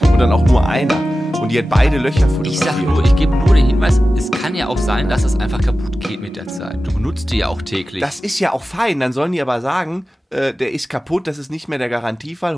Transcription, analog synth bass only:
X:1
M:4/4
L:1/16
Q:"Swing 16ths" 1/4=70
K:Ebm
V:1 name="Analog synth bass" clef=bass
E,,3 z8 z2 E,, G,,,2 | A,,,4 z A,,, A,,,6 z3 D,, | E,,4 z8 z2 D,,2 |]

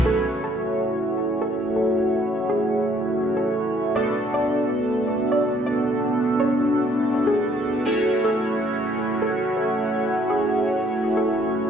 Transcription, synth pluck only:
X:1
M:4/4
L:1/16
Q:"Swing 16ths" 1/4=123
K:F#m
V:1 name="Synth pluck"
A3 A3 z4 z A3 A2- | A z3 G3 z4 A2 z3 | d3 d3 z4 z d3 d2- | d z3 c3 z4 G2 z3 |
A3 A3 z4 z A3 A2- | A z3 G3 z4 A2 z3 |]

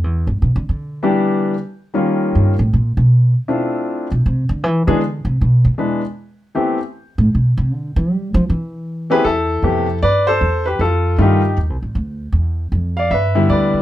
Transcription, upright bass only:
X:1
M:4/4
L:1/16
Q:"Swing" 1/4=156
K:Am
V:1 name="Upright bass" clef=bass
E,,2 G,,2 (3B,,2 D,2 D,2- D,8 | z8 G,,2 A,,2 ^A,,2 B,,2- | B,,2 z8 B,,2 C,2 D,2 | E,2 ^D,2 =D,2 C,2 B,,2 E,,2 z4 |
z8 z2 A,,2 B,,2 C,2 | D,2 E,2 G,2 F,2 E,6- E, z | E,,4 F,,4 G,,4 E,,4 | F,,4 G,,4 (3_E,,2 C,,2 A,,,2 D,,4 |
E,,4 F,,4 G,,4 D,,2 z2 |]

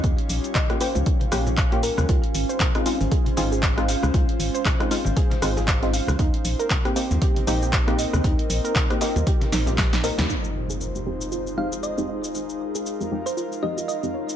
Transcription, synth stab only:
X:1
M:4/4
L:1/16
Q:"Swing 16ths" 1/4=117
K:Fm
V:1 name="Synth stab"
z4 z [B,DFG] [B,DFG] z3 [B,DFG] z2 [B,DFG] z2 | z4 z [A,CEF] [A,CEF] z3 [A,CEF] z2 [A,CEF] z2 | z4 z [A,CEF] [A,CEF] z3 [A,CEF] z2 [A,CEF] z2 | z4 z [B,CEG] [B,CEG] z3 [B,CEG] z2 [B,CEG] z2 |
z4 z [B,CEG] [B,CEG] z6 z [B,CEB] [B,CEG] | z4 z [F,,A,CEG] [F,,A,CEG] z3 [F,,A,CEG] z2 [F,,A,CEG] z2 | z4 z [F,,A,CEG] [F,,A,CEG] z3 [F,,A,CEG] z2 [F,,A,CEG] z2 |]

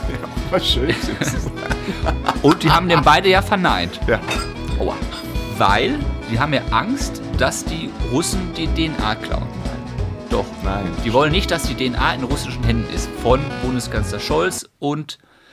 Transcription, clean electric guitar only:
X:1
M:4/4
L:1/8
Q:"Swing" 1/4=181
K:E
V:1 name="Clean electric guitar" clef=bass
[E,,B,,]2 [E,,B,,] [E,,B,,] [E,,C,]2 [E,,=D,] [E,,D,] | [E,,B,,]2 [E,,B,,] [E,,B,,] [E,,C,]2 [E,,=D,] [E,,D,] | [B,,F,]2 [B,,F,] [B,,F,] [B,,G,]2 [B,,A,] [B,,A,] | [E,,B,,]2 [E,,B,,] [E,,B,,] [E,,C,]2 [E,,=D,] [E,,D,] |
[E,,B,,]2 [E,,B,,] [E,,B,,] [E,,C,]2 [E,,=D,] [E,,D,] | [A,,E,]2 [A,,E,] [A,,E,] [A,,F,]2 [A,,=G,] [A,,G,] | [E,,B,,]2 [E,,B,,] [E,,B,,] [E,,C,]2 [E,,=D,] [E,,D,] | [B,,F,]2 [B,,F,] [B,,F,] [B,,G,]2 [B,,A,] [B,,A,] |
[E,,B,,]2 [E,,B,,] [E,,B,,] [E,,C,]2 [E,,=D,] [E,,D,] | [E,,B,,]2 [E,,B,,] [E,,B,,] [E,,C,]2 [E,,=D,] [E,,D,] | [B,,F,]2 [B,,F,] [B,,F,] [B,,G,]2 [B,,A,] [B,,A,] |]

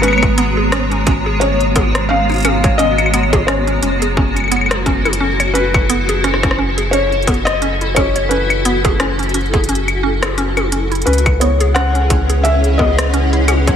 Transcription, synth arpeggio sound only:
X:1
M:4/4
L:1/16
Q:"Swing 16ths" 1/4=87
K:F#dor
V:1 name="Synth arpeggio sound"
C z B, G C C C G C z B, z C D C c | C z B, G C C C G C z B, z C E C c | C z B, G C C C G C z B, z C E C c | C z B, G C C C G C z C z C C C E |
C z B, G C C C G C z B, z C E C c |]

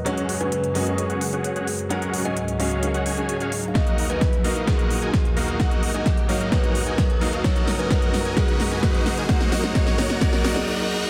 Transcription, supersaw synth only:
X:1
M:4/4
L:1/16
Q:1/4=130
K:Ebm
V:1 name="Supersaw synth"
[DGAdg]3 [DGAda] z2 [DGAde]3 [DGAdg] z [DGAdg]2 [DGAdg] z2 | [DGAdg]3 [DGAda] z2 [DGAdf]3 [DGAdg] [DGAda]3 [DGAdf] z2 | [EGBeg]3 [EGBea] z2 [EGBef]2 [EGBeg]3 [EGBea] z2 [EGBef]2 | [EGBeg]3 [EGBea] z2 [EGBef]2 [EGBeg]3 [EGBea] z2 [EGBef]2 |
[EGBeg]3 [EGBea] [EGBeg]3 [EGBea] [EGBeg]3 [EGBea] [EGBeg]3 [EGBea] | [EGBeg]2 [EGBeg]2 [EGBeg]2 [EGBeg]2 [EGBeg]2 [EGBeg]2 [EGBeg]2 [EGBeg]2 |]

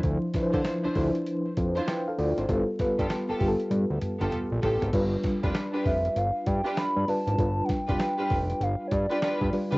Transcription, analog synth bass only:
X:1
M:4/4
L:1/16
Q:"Swing 16ths" 1/4=98
K:Gmix
V:1 name="Analog synth bass" clef=bass
D,, z D, D, z D,, D,, z3 F,,2 z2 D,, ^G,,, | G,,, z G,, G,, z G,,, G,,, z G,, D,, z G,,, z _B,,, A,,, ^G,,, | G,,,2 z F,,, z2 F,,,2 G,,, z G,, z2 G,, z ^G,,, | G,,,2 z F,,, z2 F,,,2 G,,, z G,, z2 G,, z ^C,, |]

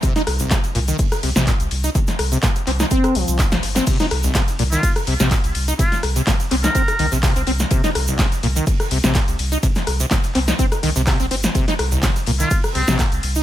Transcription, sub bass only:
X:1
M:4/4
L:1/16
Q:"Swing 16ths" 1/4=125
K:Cm
V:1 name="Sub bass" clef=bass
z2 C,, z3 C,, z3 C,, B,,, z C,, C,, z | z2 C,, z3 C,, z3 C,, C,, z B,,, G,,, z | z2 C,, z3 C,, z3 C,, B,,, z C,, C,, z | z2 C,, z3 C,, z3 C,, B,,, z C,, C,, z |
z2 C,, z3 C,, z3 C,, B,,, z C,, C,, z | z2 C,, z3 C,, z3 C,, C,, z B,,, G,,, z | z2 C,, z3 C,, z3 C,, B,,, z C,, C,, z |]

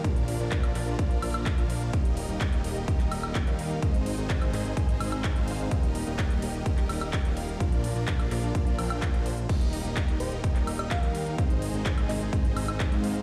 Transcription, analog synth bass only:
X:1
M:4/4
L:1/16
Q:1/4=127
K:Eb
V:1 name="Analog synth bass" clef=bass
B,,,3 B,,,3 B,,,2 B,,,2 B,,,3 B,,,3 | E,,,3 E,,,3 E,,,2 E,,,2 E,,,3 E,,3 | A,,,3 A,,,3 A,,,2 A,,,2 A,,,3 A,,,3 | E,,,3 E,,,3 E,,,2 E,,,2 E,,,3 E,,,3 |
B,,,3 B,,,3 B,,,2 B,,,2 B,,,3 B,,,3 | E,,,3 E,,,3 E,,,2 E,,,2 E,,,3 E,,3 | A,,,3 A,,,3 A,,,2 A,,,2 A,,,3 A,,3 |]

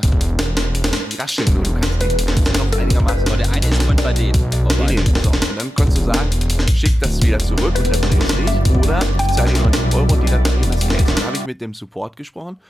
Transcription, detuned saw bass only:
X:1
M:4/4
L:1/16
Q:1/4=167
K:Em
V:1 name="Detuned saw bass" clef=bass
E,,,8- E,,,2 z6 | E,,,8- E,,,2 F,,,6- | F,,,8 B,,,8- | B,,,6 E,,,4- E,,, E,,, z4 |
E,,,8- E,,,2 z4 D,,,2 | E,,,8- E,,,2 F,,,6- | F,,,8 B,,,8- | B,,,6 E,,,4- E,,, E,,, z4 |]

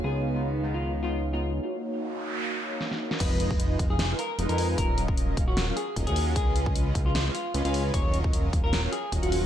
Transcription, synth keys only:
X:1
M:4/4
L:1/16
Q:"Swing 16ths" 1/4=152
K:Ebm
V:1 name="Synth keys"
[A,CEF] z2 [A,CEF] z2 [A,CEF] z3 [A,CEF] z2 [A,CEF] z2 | z16 | z16 | z16 |
z16 | z16 |]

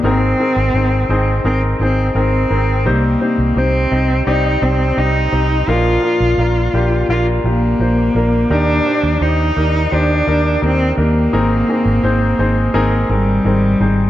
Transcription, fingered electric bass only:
X:1
M:4/4
L:1/16
Q:1/4=85
K:Ablyd
V:1 name="Fingered electric bass" clef=bass
A,,,2 z A,,, A,,,2 A,,,2 A,,,2 A,,,2 A,,,2 A,,,2 | C,,2 z C,, C,,2 C,,2 C,,2 C,,2 C,,2 C,,2 | B,,,2 z B,,, B,,,2 B,,,2 B,,,2 B,,,2 B,,,2 B,,,2 | E,,2 z E,, E,,2 E,,2 E,,2 E,,2 E,,2 E,,2 |
A,,,2 z A,,, A,,,2 A,,,2 A,,,2 A,,,2 A,,,2 A,,,2 |]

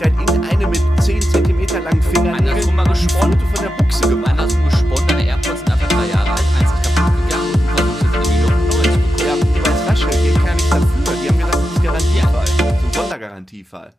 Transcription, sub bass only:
X:1
M:4/4
L:1/8
Q:"Swing 16ths" 1/4=128
K:Dm
V:1 name="Sub bass" clef=bass
z C,, D,,, D,,4 z | D,, C,, D,,, D,,4 z | z C,, D,,, D,,4 z | D,, C,, D,,, D,,4 z |
z C,, D,,, D,,4 z | D,, C,, D,,, D,,4 z | z C,, D,,, D,,4 z |]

